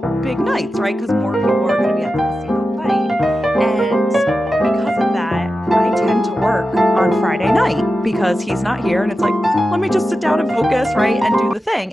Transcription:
0.03 0.33 C2 medium
0.03 0.34 E3 medium
0.37 0.61 A3 soft
0.37 0.62 E4 soft
0.37 0.62 F4 soft
0.37 0.62 G4 medium
0.74 0.98 A3 soft
0.74 0.98 E4 soft
0.74 0.98 F4 soft
0.74 0.98 G4 soft
1.09 1.39 G#2 medium
1.09 1.39 C4 medium
1.34 1.45 A#4 medium
1.43 1.67 G#3 medium
1.43 1.67 A#3 soft
1.43 1.68 C4 soft
1.43 1.68 G4 medium
1.43 1.47 B4 soft
1.49 1.68 C5 medium
1.69 1.80 D5 medium
1.78 2.03 G#3 soft
1.78 2.03 A#3 soft
1.78 2.03 C4 soft
1.78 2.03 G4 medium
1.84 2.04 D#5 medium
2.05 2.16 F5 medium
2.14 2.45 D#2 medium
2.18 2.49 G5 medium
2.48 2.73 G#3 medium
2.48 2.73 A#3 soft
2.48 2.73 C4 soft
2.48 2.73 G4 medium
2.84 3.08 G#3 soft
2.84 3.09 A#3 soft
2.84 3.09 C4 soft
2.84 3.08 G4 medium
2.89 3.09 G5 medium
3.10 3.21 F5 medium
3.19 3.50 D#2 medium
3.19 3.44 D#5 medium
3.44 3.55 D5 medium
3.54 3.79 G#3 medium
3.54 3.79 A#3 soft
3.54 3.79 C4 soft
3.54 3.79 G4 medium
3.54 3.79 C5 medium
3.79 3.91 A#4 medium
3.90 4.14 G#3 soft
3.90 4.14 A#3 soft
3.90 4.15 C4 soft
3.90 4.15 G4 medium
3.90 4.14 C5 medium
4.14 4.26 C#5 medium
4.27 4.57 D#2 medium
4.27 4.45 D5 medium
4.47 4.48 D5 medium
4.52 4.62 D#5 medium
4.60 4.84 G#3 medium
4.60 4.85 A#3 medium
4.60 4.85 C4 soft
4.60 4.85 G4 medium
4.65 4.85 E5 medium
4.87 4.98 F5 medium
4.96 5.20 G#3 soft
4.96 5.20 A#3 soft
4.96 5.21 C4 soft
4.96 5.21 G4 medium
5.01 5.13 G5 medium
5.31 5.62 F2 medium
5.67 5.91 G3 soft
5.67 5.91 A3 soft
5.67 5.91 E4 soft
5.67 5.91 F4 medium
5.71 5.91 A4 medium
5.71 5.91 E5 medium
5.71 5.91 F5 medium
5.71 5.91 A5 medium
5.93 6.01 F4 medium
5.93 6.04 A4 medium
5.93 6.04 C5 medium
5.93 6.04 F5 medium
6.01 6.26 G3 soft
6.01 6.26 A3 soft
6.01 6.26 E4 soft
6.01 6.26 F4 medium
6.08 6.38 G#4 medium
6.08 6.38 G#5 medium
6.36 6.67 C2 medium
6.42 6.76 A4 medium
6.42 6.76 E5 medium
6.42 6.76 F5 medium
6.42 6.75 A5 medium
6.72 6.97 G3 medium
6.72 6.97 A3 soft
6.72 6.97 E4 soft
6.72 6.96 F4 medium
6.77 6.96 A4 medium
6.77 6.97 E5 medium
6.77 6.96 F5 medium
6.77 6.97 A5 medium
6.97 7.06 F4 medium
6.97 7.09 A4 medium
6.97 7.09 C5 medium
6.97 7.09 F5 medium
7.07 7.31 G3 soft
7.07 7.31 A3 soft
7.07 7.32 E4 soft
7.07 7.32 F4 medium
7.12 7.43 G#4 medium
7.12 7.41 G#5 medium
7.42 7.74 C2 medium
7.42 7.45 G#5 medium
7.47 7.99 A4 medium
7.47 7.99 E5 medium
7.47 7.99 F5 medium
7.47 7.99 A5 medium
7.77 8.02 G3 medium
7.77 8.02 A3 soft
7.77 8.02 E4 soft
7.77 8.02 F4 medium
8.12 8.37 G3 soft
8.12 8.37 A3 soft
8.12 8.37 E4 soft
8.12 8.38 F4 medium
8.49 8.80 C2 medium
8.83 9.07 G3 soft
8.83 9.08 A3 soft
8.83 9.08 E4 soft
8.83 9.08 F4 medium
9.18 9.43 G3 soft
9.18 9.43 A3 soft
9.18 9.43 E4 soft
9.18 9.43 F4 medium
9.23 9.43 C6 medium
9.44 9.55 A5 medium
9.54 9.85 G#2 medium
9.54 9.70 G#5 medium
9.88 10.13 G#3 medium
9.88 10.13 A#3 soft
9.88 10.13 C4 soft
9.88 10.13 G4 medium
10.24 10.48 G#3 soft
10.24 10.48 A#3 soft
10.24 10.49 C4 soft
10.24 10.49 G4 medium
10.29 10.49 D#5 medium
10.49 10.60 F5 medium
10.61 10.91 D#2 medium
10.61 10.84 G5 medium
10.85 10.96 F5 medium
10.96 11.19 G#3 soft
10.96 11.20 A#3 soft
10.96 11.19 C4 soft
10.96 11.20 G4 medium
10.96 11.19 G#5 medium
11.21 11.32 A#5 medium
11.31 11.53 G#3 soft
11.31 11.53 A#3 soft
11.31 11.53 C4 soft
11.31 11.53 G4 medium
11.31 11.53 C6 medium

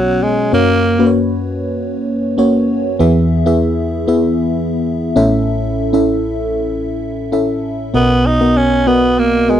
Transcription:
0.00 0.49 B1 medium
0.00 0.49 B2 medium
0.00 0.24 F#3 medium
0.00 0.55 B3 medium
0.00 0.53 C#4 medium
0.00 0.53 F#4 medium
0.00 0.53 C#5 medium
0.23 0.53 G#3 medium
0.52 2.96 F#2 medium
0.52 0.94 A#3 medium
0.52 1.11 A#3 medium
0.52 0.94 C#4 medium
0.52 0.94 F#4 medium
0.52 0.95 C#5 medium
0.99 2.10 A#3 medium
0.99 2.10 C#4 medium
0.99 2.10 F#4 medium
0.99 1.06 B4 medium
1.07 2.14 C#5 medium
2.38 2.93 A#3 medium
2.38 2.94 C#4 medium
2.38 2.94 F#4 medium
2.38 2.94 C#5 medium
2.99 5.12 E2 medium
2.99 5.12 E3 medium
2.99 3.41 B3 medium
2.99 3.42 E4 medium
2.99 3.42 G#4 medium
2.99 3.42 E5 loud
3.46 4.02 B3 medium
3.46 4.02 E4 medium
3.46 4.02 G#4 medium
3.46 4.02 E5 medium
4.08 5.16 B3 medium
4.08 5.15 E4 medium
4.08 5.17 G#4 medium
4.08 5.16 E5 medium
5.16 7.60 A1 medium
5.16 7.60 A2 medium
5.16 5.85 C#4 medium
5.16 5.86 E4 medium
5.16 5.86 A4 medium
5.16 5.86 E5 loud
5.93 7.04 C#4 medium
5.93 7.05 E4 medium
5.93 7.05 A4 medium
5.93 7.05 E5 medium
7.32 7.88 C#4 medium
7.32 7.88 E4 medium
7.32 7.88 A4 medium
7.32 7.89 E5 medium
7.94 9.60 B1 medium
7.94 9.60 B2 medium
7.94 8.36 B3 medium
7.94 8.28 B3 loud
7.94 8.36 F#4 medium
7.94 8.36 A#4 medium
7.94 8.37 D#5 medium
8.26 8.58 D#4 medium
8.40 8.82 B3 medium
8.40 8.82 F#4 medium
8.40 8.83 A#4 medium
8.40 8.83 D#5 medium
8.57 8.89 C#4 loud
8.87 9.43 B3 medium
8.87 9.21 B3 medium
8.87 9.43 F#4 medium
8.87 9.43 A#4 medium
8.87 8.94 D5 medium
8.94 9.46 D#5 medium
9.19 9.51 A#3 medium
9.48 9.60 G#3 medium
9.48 9.60 B3 medium
9.48 9.60 F#4 medium
9.48 9.60 A#4 medium
9.48 9.60 D#5 medium

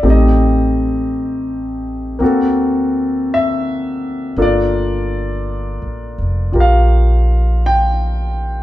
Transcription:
0.03 2.16 A1 medium
0.03 2.20 A3 soft
0.03 2.19 C4 soft
0.03 2.21 D#4 soft
0.03 2.21 G4 soft
0.10 2.20 D#5 medium
2.19 4.33 D2 medium
2.19 4.36 A#3 soft
2.19 4.37 C4 soft
2.19 4.38 F#4 soft
2.24 4.37 A4 soft
3.34 4.36 E5 medium
4.37 5.77 G1 medium
4.37 8.62 A#3 soft
4.37 8.62 D4 soft
4.37 6.51 F4 soft
4.37 8.62 A4 soft
4.42 6.17 D5 medium
5.82 6.15 A1 soft
6.18 6.51 F1 soft
6.52 8.62 A#1 medium
6.52 8.62 F4 soft
6.52 8.62 G4 soft
6.52 8.62 A#4 soft
6.60 7.60 F5 medium
7.66 8.62 G5 medium

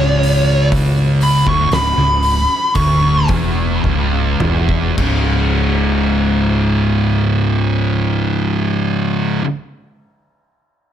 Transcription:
0.00 1.42 C#1 medium
0.00 1.44 C#2 loud
0.00 0.68 C#5 medium
0.23 open hi-hat medium
0.72 kick loud
0.72 open hi-hat medium
1.21 1.46 B5 loud
1.21 open hi-hat medium
1.46 1.70 D1 medium
1.46 1.70 D2 loud
1.46 1.72 C#6 medium
1.46 kick loud
1.71 1.95 C#1 medium
1.71 1.96 C#2 medium
1.71 2.73 B5 medium
1.71 snare loud
1.71 open hi-hat medium
1.97 2.45 C#1 medium
1.97 2.38 C#2 medium
2.23 open hi-hat medium
2.75 3.25 D1 medium
2.75 3.27 D2 loud
2.75 3.27 C#6 medium
2.75 kick loud
2.75 open hi-hat medium
3.28 3.80 E1 medium
3.28 3.82 E2 loud
3.28 kick loud
3.28 open hi-hat soft
3.83 4.36 C#1 medium
3.83 4.38 C#2 loud
3.83 kick medium
4.40 4.94 E1 medium
4.40 4.96 E2 loud
4.40 mid tom medium
4.69 kick medium
4.97 9.36 C#1 medium
4.97 9.40 C#2 medium
4.97 9.43 G#2 medium
4.97 kick loud
4.97 crash medium
5.02 9.44 C#3 medium

